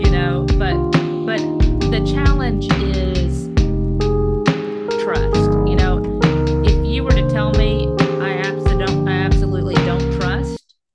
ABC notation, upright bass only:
X:1
M:4/4
L:1/16
Q:"Swing 16ths" 1/4=68
K:Cm
V:1 name="Upright bass" clef=bass
C,,4 z3 B,,, G,,,4 C,,2 C,, z | F,,,4 z3 G,,, G,,,3 A,,, _D,,4 | C,,4 z3 B,,, G,,,4 C,,2 C,, z |]